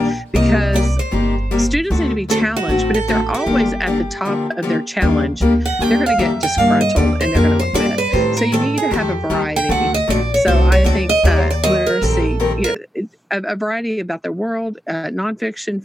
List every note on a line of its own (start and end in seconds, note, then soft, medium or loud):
0.00 0.19 A#1 medium
0.00 0.17 G5 medium
0.34 0.96 C2 medium
0.34 0.56 C3 medium
0.34 0.56 G3 medium
0.34 0.56 A#3 medium
0.34 0.56 D#4 medium
0.34 0.56 G4 medium
0.34 0.72 D#5 medium
0.73 0.84 C3 medium
0.73 0.85 G3 medium
0.73 0.85 A#3 medium
0.73 0.85 D#4 medium
0.73 0.86 G4 medium
0.73 0.99 D5 medium
0.99 1.72 C5 medium
1.11 1.75 G1 medium
1.11 1.33 C3 medium
1.11 1.33 G3 medium
1.11 1.33 A#3 medium
1.11 1.34 D#4 medium
1.11 1.34 G4 medium
1.51 1.62 C3 medium
1.51 1.62 G3 medium
1.51 1.62 A#3 medium
1.51 1.63 D#4 medium
1.51 1.63 G4 medium
1.90 2.53 D2 medium
1.90 2.11 D3 medium
1.90 2.11 A3 medium
1.90 2.12 C4 medium
1.90 2.12 F#4 medium
1.90 2.12 A4 medium
2.29 2.40 D3 medium
2.29 2.41 A3 medium
2.29 2.41 C4 medium
2.29 2.41 F#4 medium
2.29 2.41 A4 medium
2.29 2.37 A4 loud
2.56 2.94 F#4 medium
2.68 3.31 A1 medium
2.68 2.90 D3 medium
2.68 2.90 A3 medium
2.68 2.90 C4 medium
2.68 2.90 F#4 medium
2.68 2.91 A4 medium
2.94 3.34 A4 medium
3.08 3.19 D3 medium
3.08 3.19 A3 medium
3.08 3.19 C4 medium
3.08 3.19 F#4 medium
3.08 3.19 A4 medium
3.34 4.85 G4 medium
3.46 4.09 G1 medium
3.46 3.67 D3 medium
3.46 3.67 F3 medium
3.46 3.68 A#3 medium
3.46 3.68 D4 medium
3.46 3.68 G4 medium
3.86 3.97 D3 medium
3.86 3.97 F3 medium
3.86 3.97 A#3 medium
3.86 3.98 D4 medium
3.86 3.98 G4 medium
4.25 4.46 D3 medium
4.25 4.46 F3 medium
4.25 4.46 A#3 medium
4.25 4.46 D4 medium
4.25 4.46 G4 medium
4.63 4.74 D3 medium
4.63 4.74 F3 medium
4.63 4.74 A#3 medium
4.63 4.75 D4 medium
4.63 4.75 G4 medium
5.01 5.33 D#2 medium
5.01 5.22 D#3 medium
5.01 5.23 G3 medium
5.01 5.23 A#3 medium
5.01 5.23 D4 medium
5.01 5.23 G4 medium
5.40 5.74 D2 medium
5.40 5.52 D#3 medium
5.40 5.52 G3 medium
5.40 5.53 A#3 medium
5.40 5.53 D4 medium
5.40 5.53 G4 medium
5.66 5.82 F#5 medium
5.79 6.13 D#2 medium
5.79 6.01 D#3 medium
5.79 6.01 G3 medium
5.79 6.01 A#3 medium
5.79 6.02 D4 medium
5.79 6.02 G4 medium
5.79 6.04 G5 medium
6.06 6.19 F5 medium
6.18 6.51 F2 medium
6.18 6.30 D#3 medium
6.18 6.30 G3 medium
6.18 6.30 A#3 medium
6.18 6.30 D4 medium
6.18 6.31 G4 medium
6.18 6.42 E5 medium
6.43 6.58 G5 loud
6.57 6.88 G2 medium
6.57 6.79 D3 medium
6.57 6.79 F3 medium
6.57 6.79 A#3 medium
6.57 6.79 D4 medium
6.57 6.80 G4 medium
6.57 6.80 F5 medium
6.81 6.96 D#5 medium
6.96 7.29 D#2 medium
6.96 7.08 D3 medium
6.96 7.08 F3 medium
6.96 7.08 A#3 medium
6.96 7.08 D4 medium
6.96 7.08 G4 medium
6.96 7.20 D5 medium
7.21 7.35 C5 medium
7.34 7.68 F2 medium
7.34 7.56 D3 medium
7.34 7.56 F3 medium
7.34 7.56 A#3 medium
7.34 7.56 D4 medium
7.34 7.56 G4 medium
7.34 7.59 A#4 medium
7.59 7.74 C5 medium
7.73 8.07 G2 medium
7.73 7.85 D3 medium
7.73 7.86 F3 loud
7.73 7.85 A#3 medium
7.73 7.86 D4 loud
7.73 7.86 G4 medium
7.73 7.98 D5 loud
7.98 8.13 B4 medium
8.13 8.75 A2 medium
8.13 8.34 D#3 medium
8.13 8.34 G3 medium
8.13 8.34 C4 medium
8.13 8.34 G4 medium
8.13 8.35 A4 medium
8.13 8.36 C5 medium
8.37 8.51 A#4 medium
8.52 8.63 D#3 medium
8.52 8.63 G3 medium
8.52 8.63 C4 medium
8.52 8.63 G4 medium
8.52 8.64 A4 medium
8.52 8.76 A4 medium
8.78 8.91 G#4 medium
8.91 9.24 F2 medium
8.91 9.12 D#3 medium
8.91 9.12 G3 medium
8.91 9.12 C4 medium
8.91 9.12 G4 medium
8.91 9.28 G4 medium
8.91 9.12 A4 medium
9.30 9.63 D#2 medium
9.30 9.41 D#3 medium
9.30 9.41 G3 medium
9.30 9.41 C4 medium
9.30 9.41 G4 medium
9.30 9.41 A4 medium
9.56 9.70 G5 loud
9.69 10.00 D2 loud
9.69 9.89 D3 medium
9.69 9.90 A3 medium
9.69 9.90 C4 medium
9.69 9.90 F#4 medium
9.69 9.90 A4 medium
9.69 9.93 F#5 medium
9.94 10.08 D#5 medium
10.07 10.41 A#1 medium
10.07 10.19 D3 medium
10.07 10.18 A3 medium
10.07 10.19 C4 medium
10.07 10.19 F#4 medium
10.07 10.19 A4 medium
10.07 10.32 D5 medium
10.34 10.47 C#5 medium
10.46 10.80 C2 medium
10.46 10.67 D3 medium
10.46 10.67 A3 medium
10.46 10.68 C4 medium
10.46 10.68 F#4 medium
10.46 10.68 A4 medium
10.46 10.70 C5 medium
10.72 10.86 C#5 medium
10.84 11.18 D2 medium
10.84 10.96 D3 medium
10.84 10.96 A3 medium
10.84 10.96 C4 medium
10.84 10.96 F#4 medium
10.84 10.96 A4 medium
10.84 11.09 D5 medium
11.09 11.24 D#5 loud
11.23 11.86 D#2 loud
11.23 11.44 D#3 medium
11.23 11.45 G3 medium
11.23 11.45 C4 medium
11.23 11.45 G4 medium
11.23 11.45 A#4 medium
11.23 11.39 D5 medium
11.39 11.50 C5 medium
11.50 11.63 D5 medium
11.63 11.74 D#3 medium
11.63 11.74 G3 medium
11.63 11.75 C4 medium
11.63 11.75 G4 medium
11.63 11.75 A#4 medium
11.63 11.86 D#5 loud
11.86 12.03 A#4 medium
12.02 12.64 A#1 medium
12.02 12.22 D#3 medium
12.02 12.23 G3 medium
12.02 12.23 C4 medium
12.02 12.23 G4 medium
12.02 12.64 A4 medium
12.02 12.23 A#4 medium
12.40 12.51 D#3 medium
12.40 12.51 G3 medium
12.40 12.51 C4 medium
12.40 12.52 G4 medium
12.40 12.52 A#4 medium
12.64 12.74 A#4 medium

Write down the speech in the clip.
because students need to be challenged, but if they're always at the top of their challenge, they're going to get disgruntled and they're going to quit. So you need to have a variety. So I think uh, literacy, you know, a, a, variety about the world, uh, nonfiction,